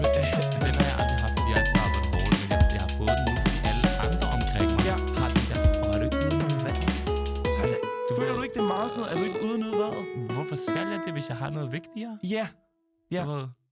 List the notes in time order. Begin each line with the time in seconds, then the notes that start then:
Already playing: C#2
0.04 C#5 E5, closed hi-hat
0.14 E2, closed hi-hat
0.23 E5, closed hi-hat
0.32 C#3, closed hi-hat
0.42 closed hi-hat
0.52 closed hi-hat
0.61 C#2 F#5, closed hi-hat
0.67 closed hi-hat
0.74 closed hi-hat
0.80 C#5, snare, closed hi-hat
0.89 closed hi-hat
0.99 C#2 D#5 G#5, closed hi-hat
1.09 closed hi-hat
1.18 closed hi-hat
1.28 closed hi-hat
1.37 C#2 B5, closed hi-hat
1.56 F#1 C#5 A5, closed hi-hat
1.65 closed hi-hat
1.75 E1 B5, snare, closed hi-hat
1.84 C#2, closed hi-hat
1.94 closed hi-hat
2.03 closed hi-hat
2.13 F#1 A5, closed hi-hat
2.19 closed hi-hat
2.26 closed hi-hat
2.32 snare, closed hi-hat
2.41 closed hi-hat
2.51 C#2 D#5 G#5, closed hi-hat
2.60 kick, closed hi-hat
2.70 closed hi-hat
2.79 closed hi-hat
2.89 closed hi-hat
3.07 E5 F#5, closed hi-hat
3.17 closed hi-hat
3.27 A5, closed hi-hat
3.36 F#1, closed hi-hat
3.46 snare, closed hi-hat
3.55 closed hi-hat
3.65 F#1 G#5, open hi-hat
3.84 C#5 F#5, snare, closed hi-hat
3.93 closed hi-hat
4.03 A1 A4, closed hi-hat
4.12 closed hi-hat
4.22 F#5, closed hi-hat
4.31 closed hi-hat
4.41 F#1, closed hi-hat
4.47 closed hi-hat
4.53 closed hi-hat
4.60 C#2 E4, closed hi-hat
4.69 closed hi-hat
4.79 F#4, snare, closed hi-hat
4.88 C#2, closed hi-hat
4.98 closed hi-hat
5.07 closed hi-hat
5.17 C#2 E4, closed hi-hat
5.23 closed hi-hat
5.29 closed hi-hat
5.36 snare, closed hi-hat
5.45 closed hi-hat
5.55 C#2 D#4, closed hi-hat
5.64 kick, closed hi-hat
5.74 closed hi-hat
5.83 closed hi-hat
5.93 closed hi-hat
6.12 C#4, closed hi-hat
6.21 E2, closed hi-hat
6.31 E4, closed hi-hat
6.40 C#3, closed hi-hat
6.50 closed hi-hat
6.59 closed hi-hat
6.68 C#2 F#4, closed hi-hat
6.75 closed hi-hat
6.81 closed hi-hat
6.88 snare, closed hi-hat
6.97 closed hi-hat
7.07 C#2 G#4, closed hi-hat
7.16 closed hi-hat
7.26 closed hi-hat
7.35 closed hi-hat
7.45 C#2 B4, closed hi-hat
7.63 A4
7.83 B4
8.21 A4
8.58 G#4
9.15 F#4
9.34 A4
9.73 G#4
9.92 F#4
10.29 F#4
10.67 E4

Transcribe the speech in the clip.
vil- at Men man den har jeg aldrig haft, fordi jeg altid har arbejdet hårdt, men jeg, jeg har fået den nu, fordi alle andre omkring mig Ja. har den der, og er du ikke ude at nyde vejret? Sådan, Øh, Føler ved, du ikke, det er meget sådan noget? Er du ikke ude at nyde vejret? Hvorfor skal jeg det, hvis jeg har noget vigtigere? Ja. Ja. Du ved,